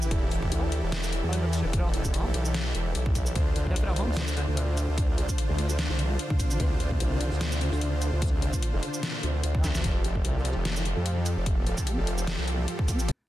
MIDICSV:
0, 0, Header, 1, 4, 480
1, 0, Start_track
1, 0, Tempo, 405405
1, 133, Time_signature, 4, 2, 24, 8
1, 15531, End_track
2, 0, Start_track
2, 0, Title_t, "Supersaw synth"
2, 0, Program_c, 0, 81
2, 0, Note_on_c, 0, 52, 80
2, 0, Note_on_c, 0, 64, 73
2, 0, Note_on_c, 0, 67, 73
2, 131, Note_on_c, 0, 69, 88
2, 3925, Note_off_c, 0, 52, 0
2, 3925, Note_off_c, 0, 64, 0
2, 3925, Note_off_c, 0, 67, 0
2, 3933, Note_off_c, 0, 69, 0
2, 3972, Note_on_c, 0, 62, 72
2, 3972, Note_on_c, 0, 72, 87
2, 3973, Note_on_c, 0, 50, 79
2, 3973, Note_on_c, 0, 65, 73
2, 11605, Note_off_c, 0, 50, 0
2, 11605, Note_off_c, 0, 62, 0
2, 11605, Note_off_c, 0, 65, 0
2, 11605, Note_off_c, 0, 72, 0
2, 11651, Note_on_c, 0, 67, 71
2, 11652, Note_on_c, 0, 53, 80
2, 11652, Note_on_c, 0, 65, 73
2, 11652, Note_on_c, 0, 69, 89
2, 15531, Note_off_c, 0, 53, 0
2, 15531, Note_off_c, 0, 65, 0
2, 15531, Note_off_c, 0, 67, 0
2, 15531, Note_off_c, 0, 69, 0
2, 15531, End_track
3, 0, Start_track
3, 0, Title_t, "Wobble bass"
3, 0, Program_c, 1, 39
3, 132, Note_on_c, 1, 28, 97
3, 355, Note_off_c, 1, 28, 0
3, 371, Note_on_c, 1, 28, 98
3, 594, Note_off_c, 1, 28, 0
3, 611, Note_on_c, 1, 38, 98
3, 962, Note_off_c, 1, 38, 0
3, 983, Note_on_c, 1, 28, 96
3, 1442, Note_off_c, 1, 28, 0
3, 1463, Note_on_c, 1, 40, 99
3, 1922, Note_off_c, 1, 40, 0
3, 1943, Note_on_c, 1, 28, 99
3, 2402, Note_off_c, 1, 28, 0
3, 2423, Note_on_c, 1, 28, 101
3, 2642, Note_off_c, 1, 28, 0
3, 2664, Note_on_c, 1, 35, 98
3, 2755, Note_off_c, 1, 35, 0
3, 2772, Note_on_c, 1, 35, 99
3, 3235, Note_off_c, 1, 35, 0
3, 3252, Note_on_c, 1, 28, 98
3, 3475, Note_off_c, 1, 28, 0
3, 3492, Note_on_c, 1, 35, 98
3, 3955, Note_off_c, 1, 35, 0
3, 3972, Note_on_c, 1, 38, 100
3, 4195, Note_off_c, 1, 38, 0
3, 4212, Note_on_c, 1, 38, 98
3, 4435, Note_off_c, 1, 38, 0
3, 4452, Note_on_c, 1, 36, 99
3, 4802, Note_off_c, 1, 36, 0
3, 4823, Note_on_c, 1, 38, 97
3, 5282, Note_off_c, 1, 38, 0
3, 5303, Note_on_c, 1, 38, 96
3, 5762, Note_off_c, 1, 38, 0
3, 5783, Note_on_c, 1, 38, 97
3, 6242, Note_off_c, 1, 38, 0
3, 6503, Note_on_c, 1, 38, 101
3, 6962, Note_off_c, 1, 38, 0
3, 6983, Note_on_c, 1, 36, 100
3, 7314, Note_off_c, 1, 36, 0
3, 7812, Note_on_c, 1, 38, 100
3, 8034, Note_off_c, 1, 38, 0
3, 8051, Note_on_c, 1, 38, 100
3, 8274, Note_off_c, 1, 38, 0
3, 8292, Note_on_c, 1, 36, 101
3, 8642, Note_off_c, 1, 36, 0
3, 8663, Note_on_c, 1, 38, 97
3, 9122, Note_off_c, 1, 38, 0
3, 9143, Note_on_c, 1, 38, 97
3, 9602, Note_off_c, 1, 38, 0
3, 9623, Note_on_c, 1, 38, 96
3, 10082, Note_off_c, 1, 38, 0
3, 10343, Note_on_c, 1, 29, 101
3, 10435, Note_off_c, 1, 29, 0
3, 10932, Note_on_c, 1, 38, 95
3, 11154, Note_off_c, 1, 38, 0
3, 11172, Note_on_c, 1, 38, 98
3, 11394, Note_off_c, 1, 38, 0
3, 11412, Note_on_c, 1, 38, 98
3, 11634, Note_off_c, 1, 38, 0
3, 11652, Note_on_c, 1, 29, 97
3, 11875, Note_off_c, 1, 29, 0
3, 11892, Note_on_c, 1, 29, 99
3, 12114, Note_off_c, 1, 29, 0
3, 12132, Note_on_c, 1, 36, 100
3, 12482, Note_off_c, 1, 36, 0
3, 12502, Note_on_c, 1, 29, 96
3, 12962, Note_off_c, 1, 29, 0
3, 12982, Note_on_c, 1, 41, 97
3, 13442, Note_off_c, 1, 41, 0
3, 13463, Note_on_c, 1, 29, 99
3, 13922, Note_off_c, 1, 29, 0
3, 14183, Note_on_c, 1, 29, 99
3, 14642, Note_off_c, 1, 29, 0
3, 14663, Note_on_c, 1, 36, 100
3, 14995, Note_off_c, 1, 36, 0
3, 15492, Note_on_c, 1, 29, 96
3, 15531, Note_off_c, 1, 29, 0
3, 15531, End_track
4, 0, Start_track
4, 0, Title_t, "Drums"
4, 24, Note_on_c, 9, 82, 65
4, 132, Note_on_c, 9, 36, 127
4, 132, Note_on_c, 9, 42, 83
4, 142, Note_off_c, 9, 82, 0
4, 250, Note_off_c, 9, 36, 0
4, 250, Note_off_c, 9, 42, 0
4, 373, Note_on_c, 9, 42, 55
4, 491, Note_off_c, 9, 42, 0
4, 503, Note_on_c, 9, 36, 64
4, 613, Note_on_c, 9, 42, 83
4, 621, Note_off_c, 9, 36, 0
4, 731, Note_off_c, 9, 42, 0
4, 853, Note_on_c, 9, 42, 56
4, 971, Note_off_c, 9, 42, 0
4, 1092, Note_on_c, 9, 38, 127
4, 1092, Note_on_c, 9, 42, 82
4, 1211, Note_off_c, 9, 38, 0
4, 1211, Note_off_c, 9, 42, 0
4, 1224, Note_on_c, 9, 82, 63
4, 1333, Note_on_c, 9, 42, 56
4, 1343, Note_off_c, 9, 82, 0
4, 1451, Note_off_c, 9, 42, 0
4, 1573, Note_on_c, 9, 42, 82
4, 1691, Note_off_c, 9, 42, 0
4, 1813, Note_on_c, 9, 42, 55
4, 1813, Note_on_c, 9, 82, 54
4, 1931, Note_off_c, 9, 42, 0
4, 1931, Note_off_c, 9, 82, 0
4, 2052, Note_on_c, 9, 36, 125
4, 2052, Note_on_c, 9, 42, 77
4, 2171, Note_off_c, 9, 36, 0
4, 2171, Note_off_c, 9, 42, 0
4, 2293, Note_on_c, 9, 42, 53
4, 2411, Note_off_c, 9, 42, 0
4, 2423, Note_on_c, 9, 36, 63
4, 2424, Note_on_c, 9, 82, 58
4, 2532, Note_on_c, 9, 42, 78
4, 2542, Note_off_c, 9, 36, 0
4, 2542, Note_off_c, 9, 82, 0
4, 2651, Note_off_c, 9, 42, 0
4, 2773, Note_on_c, 9, 42, 52
4, 2891, Note_off_c, 9, 42, 0
4, 2903, Note_on_c, 9, 82, 58
4, 3012, Note_on_c, 9, 38, 123
4, 3012, Note_on_c, 9, 42, 78
4, 3022, Note_off_c, 9, 82, 0
4, 3131, Note_off_c, 9, 38, 0
4, 3131, Note_off_c, 9, 42, 0
4, 3252, Note_on_c, 9, 42, 52
4, 3371, Note_off_c, 9, 42, 0
4, 3493, Note_on_c, 9, 42, 79
4, 3611, Note_off_c, 9, 42, 0
4, 3623, Note_on_c, 9, 36, 108
4, 3732, Note_off_c, 9, 36, 0
4, 3732, Note_on_c, 9, 36, 64
4, 3732, Note_on_c, 9, 42, 53
4, 3732, Note_on_c, 9, 82, 51
4, 3850, Note_off_c, 9, 36, 0
4, 3851, Note_off_c, 9, 42, 0
4, 3851, Note_off_c, 9, 82, 0
4, 3864, Note_on_c, 9, 82, 60
4, 3972, Note_on_c, 9, 36, 119
4, 3973, Note_on_c, 9, 42, 75
4, 3982, Note_off_c, 9, 82, 0
4, 4090, Note_off_c, 9, 36, 0
4, 4091, Note_off_c, 9, 42, 0
4, 4213, Note_on_c, 9, 42, 51
4, 4331, Note_off_c, 9, 42, 0
4, 4343, Note_on_c, 9, 36, 61
4, 4452, Note_on_c, 9, 42, 78
4, 4462, Note_off_c, 9, 36, 0
4, 4571, Note_off_c, 9, 42, 0
4, 4693, Note_on_c, 9, 42, 53
4, 4811, Note_off_c, 9, 42, 0
4, 4933, Note_on_c, 9, 38, 119
4, 4933, Note_on_c, 9, 42, 75
4, 5051, Note_off_c, 9, 38, 0
4, 5051, Note_off_c, 9, 42, 0
4, 5064, Note_on_c, 9, 82, 61
4, 5173, Note_on_c, 9, 42, 52
4, 5182, Note_off_c, 9, 82, 0
4, 5291, Note_off_c, 9, 42, 0
4, 5413, Note_on_c, 9, 42, 78
4, 5531, Note_off_c, 9, 42, 0
4, 5653, Note_on_c, 9, 42, 52
4, 5653, Note_on_c, 9, 82, 51
4, 5771, Note_off_c, 9, 42, 0
4, 5771, Note_off_c, 9, 82, 0
4, 5892, Note_on_c, 9, 36, 118
4, 5893, Note_on_c, 9, 42, 77
4, 6010, Note_off_c, 9, 36, 0
4, 6011, Note_off_c, 9, 42, 0
4, 6133, Note_on_c, 9, 42, 51
4, 6251, Note_off_c, 9, 42, 0
4, 6263, Note_on_c, 9, 36, 59
4, 6264, Note_on_c, 9, 82, 61
4, 6373, Note_on_c, 9, 42, 77
4, 6381, Note_off_c, 9, 36, 0
4, 6382, Note_off_c, 9, 82, 0
4, 6491, Note_off_c, 9, 42, 0
4, 6613, Note_on_c, 9, 42, 51
4, 6731, Note_off_c, 9, 42, 0
4, 6744, Note_on_c, 9, 82, 61
4, 6853, Note_on_c, 9, 38, 118
4, 6853, Note_on_c, 9, 42, 76
4, 6862, Note_off_c, 9, 82, 0
4, 6971, Note_off_c, 9, 38, 0
4, 6971, Note_off_c, 9, 42, 0
4, 7092, Note_on_c, 9, 42, 51
4, 7211, Note_off_c, 9, 42, 0
4, 7332, Note_on_c, 9, 42, 77
4, 7451, Note_off_c, 9, 42, 0
4, 7463, Note_on_c, 9, 36, 102
4, 7572, Note_off_c, 9, 36, 0
4, 7572, Note_on_c, 9, 36, 60
4, 7572, Note_on_c, 9, 42, 52
4, 7572, Note_on_c, 9, 82, 55
4, 7690, Note_off_c, 9, 36, 0
4, 7691, Note_off_c, 9, 42, 0
4, 7691, Note_off_c, 9, 82, 0
4, 7704, Note_on_c, 9, 82, 65
4, 7812, Note_on_c, 9, 36, 113
4, 7812, Note_on_c, 9, 42, 78
4, 7822, Note_off_c, 9, 82, 0
4, 7930, Note_off_c, 9, 36, 0
4, 7931, Note_off_c, 9, 42, 0
4, 8052, Note_on_c, 9, 42, 52
4, 8170, Note_off_c, 9, 42, 0
4, 8183, Note_on_c, 9, 36, 58
4, 8292, Note_on_c, 9, 42, 77
4, 8301, Note_off_c, 9, 36, 0
4, 8410, Note_off_c, 9, 42, 0
4, 8532, Note_on_c, 9, 42, 53
4, 8650, Note_off_c, 9, 42, 0
4, 8772, Note_on_c, 9, 38, 110
4, 8772, Note_on_c, 9, 42, 78
4, 8890, Note_off_c, 9, 38, 0
4, 8890, Note_off_c, 9, 42, 0
4, 8903, Note_on_c, 9, 82, 67
4, 9012, Note_on_c, 9, 42, 52
4, 9021, Note_off_c, 9, 82, 0
4, 9131, Note_off_c, 9, 42, 0
4, 9252, Note_on_c, 9, 42, 78
4, 9371, Note_off_c, 9, 42, 0
4, 9492, Note_on_c, 9, 42, 53
4, 9492, Note_on_c, 9, 82, 56
4, 9610, Note_off_c, 9, 42, 0
4, 9610, Note_off_c, 9, 82, 0
4, 9732, Note_on_c, 9, 36, 116
4, 9732, Note_on_c, 9, 42, 81
4, 9850, Note_off_c, 9, 36, 0
4, 9850, Note_off_c, 9, 42, 0
4, 9972, Note_on_c, 9, 42, 56
4, 10090, Note_off_c, 9, 42, 0
4, 10103, Note_on_c, 9, 36, 59
4, 10103, Note_on_c, 9, 82, 65
4, 10212, Note_on_c, 9, 42, 82
4, 10221, Note_off_c, 9, 36, 0
4, 10221, Note_off_c, 9, 82, 0
4, 10330, Note_off_c, 9, 42, 0
4, 10452, Note_on_c, 9, 42, 54
4, 10570, Note_off_c, 9, 42, 0
4, 10583, Note_on_c, 9, 82, 67
4, 10691, Note_on_c, 9, 38, 116
4, 10691, Note_on_c, 9, 42, 82
4, 10701, Note_off_c, 9, 82, 0
4, 10810, Note_off_c, 9, 38, 0
4, 10810, Note_off_c, 9, 42, 0
4, 10932, Note_on_c, 9, 42, 55
4, 11050, Note_off_c, 9, 42, 0
4, 11171, Note_on_c, 9, 42, 83
4, 11290, Note_off_c, 9, 42, 0
4, 11303, Note_on_c, 9, 36, 102
4, 11412, Note_off_c, 9, 36, 0
4, 11412, Note_on_c, 9, 36, 60
4, 11412, Note_on_c, 9, 38, 63
4, 11412, Note_on_c, 9, 42, 53
4, 11412, Note_on_c, 9, 82, 56
4, 11530, Note_off_c, 9, 36, 0
4, 11530, Note_off_c, 9, 38, 0
4, 11530, Note_off_c, 9, 42, 0
4, 11530, Note_off_c, 9, 82, 0
4, 11543, Note_on_c, 9, 38, 76
4, 11543, Note_on_c, 9, 82, 66
4, 11652, Note_on_c, 9, 36, 123
4, 11652, Note_on_c, 9, 42, 84
4, 11661, Note_off_c, 9, 38, 0
4, 11661, Note_off_c, 9, 82, 0
4, 11770, Note_off_c, 9, 36, 0
4, 11770, Note_off_c, 9, 42, 0
4, 11892, Note_on_c, 9, 42, 55
4, 12011, Note_off_c, 9, 42, 0
4, 12023, Note_on_c, 9, 36, 63
4, 12132, Note_on_c, 9, 42, 82
4, 12141, Note_off_c, 9, 36, 0
4, 12250, Note_off_c, 9, 42, 0
4, 12372, Note_on_c, 9, 42, 57
4, 12491, Note_off_c, 9, 42, 0
4, 12612, Note_on_c, 9, 38, 120
4, 12612, Note_on_c, 9, 42, 83
4, 12730, Note_off_c, 9, 38, 0
4, 12730, Note_off_c, 9, 42, 0
4, 12743, Note_on_c, 9, 82, 69
4, 12852, Note_on_c, 9, 42, 57
4, 12861, Note_off_c, 9, 82, 0
4, 12970, Note_off_c, 9, 42, 0
4, 13091, Note_on_c, 9, 42, 85
4, 13210, Note_off_c, 9, 42, 0
4, 13332, Note_on_c, 9, 42, 55
4, 13332, Note_on_c, 9, 82, 56
4, 13450, Note_off_c, 9, 42, 0
4, 13450, Note_off_c, 9, 82, 0
4, 13572, Note_on_c, 9, 36, 127
4, 13572, Note_on_c, 9, 42, 83
4, 13690, Note_off_c, 9, 36, 0
4, 13690, Note_off_c, 9, 42, 0
4, 13812, Note_on_c, 9, 42, 56
4, 13930, Note_off_c, 9, 42, 0
4, 13943, Note_on_c, 9, 36, 64
4, 13943, Note_on_c, 9, 82, 62
4, 14052, Note_on_c, 9, 42, 85
4, 14061, Note_off_c, 9, 36, 0
4, 14061, Note_off_c, 9, 82, 0
4, 14171, Note_off_c, 9, 42, 0
4, 14292, Note_on_c, 9, 42, 56
4, 14411, Note_off_c, 9, 42, 0
4, 14424, Note_on_c, 9, 82, 62
4, 14532, Note_on_c, 9, 38, 123
4, 14532, Note_on_c, 9, 42, 84
4, 14542, Note_off_c, 9, 82, 0
4, 14651, Note_off_c, 9, 38, 0
4, 14651, Note_off_c, 9, 42, 0
4, 14773, Note_on_c, 9, 42, 57
4, 14891, Note_off_c, 9, 42, 0
4, 15013, Note_on_c, 9, 42, 88
4, 15131, Note_off_c, 9, 42, 0
4, 15143, Note_on_c, 9, 36, 110
4, 15252, Note_off_c, 9, 36, 0
4, 15252, Note_on_c, 9, 36, 67
4, 15253, Note_on_c, 9, 42, 58
4, 15253, Note_on_c, 9, 82, 55
4, 15370, Note_off_c, 9, 36, 0
4, 15371, Note_off_c, 9, 42, 0
4, 15371, Note_off_c, 9, 82, 0
4, 15384, Note_on_c, 9, 82, 64
4, 15492, Note_on_c, 9, 36, 126
4, 15493, Note_on_c, 9, 42, 83
4, 15503, Note_off_c, 9, 82, 0
4, 15531, Note_off_c, 9, 36, 0
4, 15531, Note_off_c, 9, 42, 0
4, 15531, End_track
0, 0, End_of_file